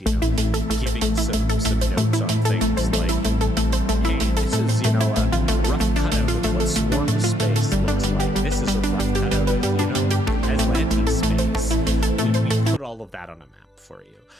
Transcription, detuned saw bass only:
X:1
M:4/4
L:1/16
Q:1/4=94
K:Am
V:1 name="Detuned saw bass" clef=bass
A,,, A,,, A,,,2 A,,,2 A,,,2 A,,,2 A,,,2 A,,2 A,,2 | A,,, A,,, A,,,2 A,,,2 A,,,2 A,,,2 A,,,2 A,,2 A,,2 | A,,, A,,, A,,,2 A,,,2 A,,,2 A,,,2 A,,,2 A,,2 A,,2 | G,,, G,,, G,,,2 G,,,2 G,,,2 G,,,2 G,,,2 G,,2 G,,2 |
A,,, A,,, A,,,2 A,,,2 A,,,2 A,,,2 A,,,2 A,,2 A,,2 |]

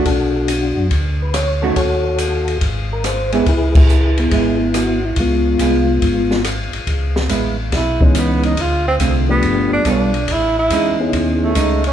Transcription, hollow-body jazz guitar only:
X:1
M:4/4
L:1/8
Q:"Swing" 1/4=141
K:C#phr
V:1 name="Hollow-body jazz guitar"
z6 z [^D,A,CF] | z6 z [G,B,E] | z4 [G,B,E] z3 | z2 [G,B,^E] z4 z |
[K:C#m] z2 [G,B,E] z4 z | z2 [=D,A,=C=F] z3 [=G,B,FA] z | z2 [G,CD] z3 [G,CD] z |]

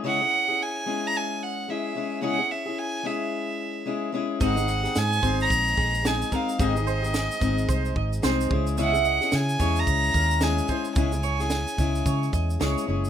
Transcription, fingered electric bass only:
X:1
M:4/4
L:1/16
Q:"Swing 16ths" 1/4=110
K:Db
V:1 name="Fingered electric bass" clef=bass
z16 | z16 | A,,,4 A,,2 A,,,2 B,,,2 B,,,4 z2 | A,,,4- A,,, z A,,,2 C,,2 A,,,2 C,,2 D,,2- |
D,,4 D,2 _F,,2 D,,2 E,,4 z2 | D,,4- D,, z D,,2 D,2 _F,,2 D,, z G,,,2 |]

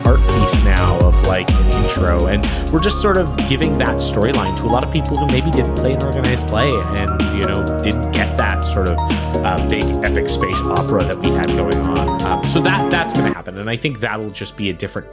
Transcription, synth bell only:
X:1
M:4/4
L:1/16
Q:1/4=126
K:Db
V:1 name="Synth bell"
z16 | z6 z d' e' z6 z | z4 z b2 a z3 a4 z | z6 z d' e' z2 f'3 f' z |
z6 e' z4 b z3 a | z6 z d' e' z6 z | z4 z b2 a z3 a4 z |]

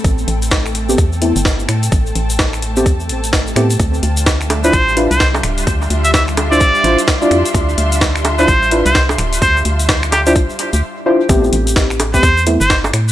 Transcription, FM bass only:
X:1
M:4/4
L:1/16
Q:"Swing 16ths" 1/4=128
K:Am
V:1 name="FM bass" clef=bass
A,,,2 A,,,6 E,,3 G,,,3 A,,2 | A,,,2 A,,,6 E,,2 A,,,4 A,,2 | D,,2 D,,6 A,,,3 C,,3 D,,,2 | D,,2 D,,6 A,,, z A,,, z3 F,, z |
D,,2 D,,6 A,,,3 C,,3 D,,,2 | D,,2 D,,6 A,,, z2 D,, z4 | A,,,2 A,,,6 E,,3 G,,,3 A,,2 |]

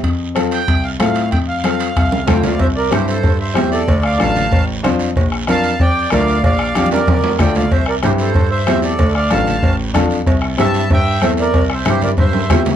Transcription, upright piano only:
X:1
M:4/4
L:1/8
Q:1/4=188
K:Cmix
V:1 name="Upright piano"
z2 [CFA] z3 [CFA] z | z2 [CFA] z3 [CFA] z | z2 [CEG] z3 [CEG] z | z2 [DFA] z3 [DFc] z |
z2 [DFB] z3 [DFB] z | z2 [DFG] z3 [DFA] z | z2 [CEG] z3 [CEG] z | z2 [DFA] z3 [DFA] z |
z2 [CEG] z3 [CEA] z | z2 [CEG] z3 [CEG] z |]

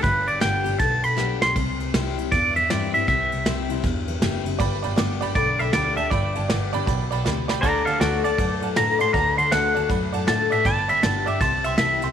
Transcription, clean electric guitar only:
X:1
M:4/4
L:1/8
Q:"Swing" 1/4=158
K:G
V:1 name="Clean electric guitar"
B d g2 a b2 c' | z4 d e d e | e4 z4 | z4 d e d e |
d4 z4 | [d_b] [A=f] [^Fd] d2 z b c' | _b c' f2 z2 a e | a e a e a e e2 |]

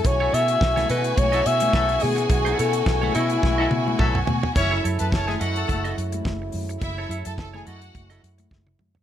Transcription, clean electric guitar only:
X:1
M:4/4
L:1/16
Q:"Swing 16ths" 1/4=106
K:F#dor
V:1 name="Clean electric guitar"
z [EAc] [EAc] z2 [EAc] [EAd] z2 [EAd] z6 | z [EAc] [EAc] z2 [EAc] [EAd] z2 [EAd] z6 | z [EAc] [EAc] z2 [EAc] [EAd] z2 [EAd] z6 | z [EAc] [EAc] z2 [EAc] [EAd] z2 [EAd] z6 |]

